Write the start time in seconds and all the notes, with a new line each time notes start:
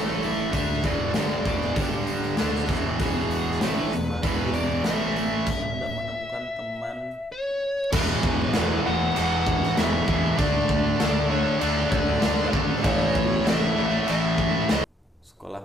Already playing: A1 A2 E3 A3 A4
0.23 E5, open hi-hat
0.53 D2 D3 A3 D4 E5, kick, open hi-hat
0.83 E1 E2 B2 E3 D5, kick, open hi-hat
1.14 G1 G2 D3 G3, snare, open hi-hat
1.45 E1 E2 B2 E3, kick, open hi-hat
1.61 snare
1.76 G1 G2 D3 G3, kick, open hi-hat
2.07 open hi-hat
2.22 snare
2.37 D2 D3 A3 D4, snare, open hi-hat
2.68 E1 E2 B2 E3, kick, open hi-hat
2.99 E1 E2 B2 E3 G#4, kick, open hi-hat
3.31 open hi-hat
3.61 A1 A2 E3 A3 B4, snare, open hi-hat
3.93 E1 E2 B2, open hi-hat
4.23 E1 E2 B2 E3 B4, kick, open hi-hat
4.54 D5, open hi-hat
4.84 A1 A2 E3 A3 E5, snare, open hi-hat
5.16 open hi-hat
5.46 kick, crash
7.32 C#5
7.92 E1 E2 B2 E3 B4, kick, crash
8.23 E1, kick
8.53 E1 E2 B2 E3, snare, crash
8.85 E1 E2 B2 E3 F#5
9.14 E1 E2 B2 E3, crash
9.47 kick
9.63 snare
9.77 E1 E2 B2 E3 E5, snare, crash
10.07 E2 B2 E3, kick
10.38 D2 D3 A3 D4 D5, kick, crash
10.69 D2, kick
10.99 D2 D3 A3 D4, snare, crash
11.30 D3 A3 D4 C#5
11.60 D2 D3 A3 D4 D5, crash
11.91 D2 D5, kick
12.21 D2 D3 A3 D4, snare, crash
12.52 G#1 D3 A3 D4, kick
12.83 A1 A2 E3 A3 C#5, kick, crash
13.15 A1, kick
13.45 A1 A2 E3 A3, snare, crash
13.49 E5
13.76 A1 A2 E3 A3
14.07 A1 A2 E3 A3 E5, crash
14.38 kick
14.69 C#2 A2 E3 A3 D#5, snare, crash